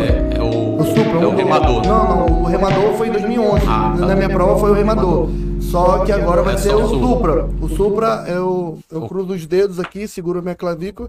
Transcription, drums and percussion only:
0, 0, Header, 1, 2, 480
1, 0, Start_track
1, 0, Key_signature, 6, "major"
1, 0, Tempo, 869565
1, 47, Time_signature, 4, 2, 24, 8
1, 4870, End_track
2, 0, Start_track
2, 0, Title_t, "Drums"
2, 46, Note_on_c, 9, 42, 67
2, 50, Note_on_c, 9, 36, 105
2, 101, Note_off_c, 9, 42, 0
2, 105, Note_off_c, 9, 36, 0
2, 286, Note_on_c, 9, 42, 50
2, 342, Note_off_c, 9, 42, 0
2, 523, Note_on_c, 9, 42, 57
2, 533, Note_on_c, 9, 38, 92
2, 578, Note_off_c, 9, 42, 0
2, 589, Note_off_c, 9, 38, 0
2, 902, Note_on_c, 9, 36, 77
2, 957, Note_off_c, 9, 36, 0
2, 1013, Note_on_c, 9, 42, 90
2, 1068, Note_off_c, 9, 42, 0
2, 1257, Note_on_c, 9, 36, 83
2, 1313, Note_off_c, 9, 36, 0
2, 1479, Note_on_c, 9, 42, 65
2, 1492, Note_on_c, 9, 38, 108
2, 1535, Note_off_c, 9, 42, 0
2, 1548, Note_off_c, 9, 38, 0
2, 1969, Note_on_c, 9, 36, 88
2, 1974, Note_on_c, 9, 38, 83
2, 2025, Note_off_c, 9, 36, 0
2, 2029, Note_off_c, 9, 38, 0
2, 4870, End_track
0, 0, End_of_file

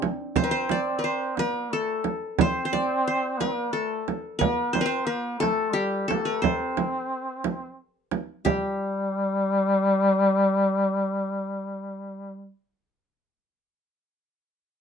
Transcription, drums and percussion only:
0, 0, Header, 1, 2, 480
1, 0, Start_track
1, 0, Tempo, 674916
1, 255, Time_signature, 6, 3, 24, 8
1, 10529, End_track
2, 0, Start_track
2, 0, Title_t, "Frame drum"
2, 17, Note_on_c, 9, 64, 68
2, 88, Note_off_c, 9, 64, 0
2, 253, Note_on_c, 9, 64, 80
2, 324, Note_off_c, 9, 64, 0
2, 494, Note_on_c, 9, 64, 66
2, 565, Note_off_c, 9, 64, 0
2, 977, Note_on_c, 9, 64, 58
2, 1048, Note_off_c, 9, 64, 0
2, 1453, Note_on_c, 9, 64, 62
2, 1524, Note_off_c, 9, 64, 0
2, 1696, Note_on_c, 9, 64, 90
2, 1767, Note_off_c, 9, 64, 0
2, 1941, Note_on_c, 9, 64, 61
2, 2012, Note_off_c, 9, 64, 0
2, 2421, Note_on_c, 9, 64, 59
2, 2492, Note_off_c, 9, 64, 0
2, 2901, Note_on_c, 9, 64, 61
2, 2972, Note_off_c, 9, 64, 0
2, 3137, Note_on_c, 9, 64, 82
2, 3208, Note_off_c, 9, 64, 0
2, 3378, Note_on_c, 9, 64, 66
2, 3449, Note_off_c, 9, 64, 0
2, 3858, Note_on_c, 9, 64, 68
2, 3929, Note_off_c, 9, 64, 0
2, 4343, Note_on_c, 9, 64, 68
2, 4414, Note_off_c, 9, 64, 0
2, 4579, Note_on_c, 9, 64, 76
2, 4650, Note_off_c, 9, 64, 0
2, 4817, Note_on_c, 9, 64, 70
2, 4888, Note_off_c, 9, 64, 0
2, 5294, Note_on_c, 9, 64, 68
2, 5365, Note_off_c, 9, 64, 0
2, 5771, Note_on_c, 9, 64, 70
2, 5842, Note_off_c, 9, 64, 0
2, 6015, Note_on_c, 9, 64, 73
2, 6087, Note_off_c, 9, 64, 0
2, 10529, End_track
0, 0, End_of_file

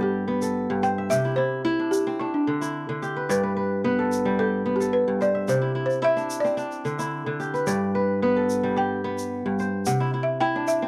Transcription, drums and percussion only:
0, 0, Header, 1, 2, 480
1, 0, Start_track
1, 0, Key_signature, 1, "major"
1, 0, Tempo, 547445
1, 964, Time_signature, 4, 2, 24, 8
1, 9533, End_track
2, 0, Start_track
2, 0, Title_t, "Drums"
2, 369, Note_on_c, 9, 82, 50
2, 457, Note_off_c, 9, 82, 0
2, 730, Note_on_c, 9, 82, 19
2, 818, Note_off_c, 9, 82, 0
2, 972, Note_on_c, 9, 82, 67
2, 1060, Note_off_c, 9, 82, 0
2, 1691, Note_on_c, 9, 82, 65
2, 1778, Note_off_c, 9, 82, 0
2, 2299, Note_on_c, 9, 82, 53
2, 2387, Note_off_c, 9, 82, 0
2, 2656, Note_on_c, 9, 82, 20
2, 2743, Note_off_c, 9, 82, 0
2, 2898, Note_on_c, 9, 82, 69
2, 2986, Note_off_c, 9, 82, 0
2, 3614, Note_on_c, 9, 82, 64
2, 3702, Note_off_c, 9, 82, 0
2, 4219, Note_on_c, 9, 82, 53
2, 4306, Note_off_c, 9, 82, 0
2, 4573, Note_on_c, 9, 82, 19
2, 4660, Note_off_c, 9, 82, 0
2, 4808, Note_on_c, 9, 82, 62
2, 4895, Note_off_c, 9, 82, 0
2, 5174, Note_on_c, 9, 82, 19
2, 5262, Note_off_c, 9, 82, 0
2, 5414, Note_on_c, 9, 82, 19
2, 5502, Note_off_c, 9, 82, 0
2, 5526, Note_on_c, 9, 82, 60
2, 5614, Note_off_c, 9, 82, 0
2, 5657, Note_on_c, 9, 82, 20
2, 5745, Note_off_c, 9, 82, 0
2, 5767, Note_on_c, 9, 82, 19
2, 5854, Note_off_c, 9, 82, 0
2, 5889, Note_on_c, 9, 82, 20
2, 5976, Note_off_c, 9, 82, 0
2, 6008, Note_on_c, 9, 82, 20
2, 6096, Note_off_c, 9, 82, 0
2, 6132, Note_on_c, 9, 82, 49
2, 6220, Note_off_c, 9, 82, 0
2, 6491, Note_on_c, 9, 82, 19
2, 6579, Note_off_c, 9, 82, 0
2, 6618, Note_on_c, 9, 82, 19
2, 6706, Note_off_c, 9, 82, 0
2, 6726, Note_on_c, 9, 82, 63
2, 6814, Note_off_c, 9, 82, 0
2, 7450, Note_on_c, 9, 82, 60
2, 7538, Note_off_c, 9, 82, 0
2, 8052, Note_on_c, 9, 82, 52
2, 8139, Note_off_c, 9, 82, 0
2, 8410, Note_on_c, 9, 82, 21
2, 8498, Note_off_c, 9, 82, 0
2, 8644, Note_on_c, 9, 82, 70
2, 8732, Note_off_c, 9, 82, 0
2, 9364, Note_on_c, 9, 82, 64
2, 9451, Note_off_c, 9, 82, 0
2, 9533, End_track
0, 0, End_of_file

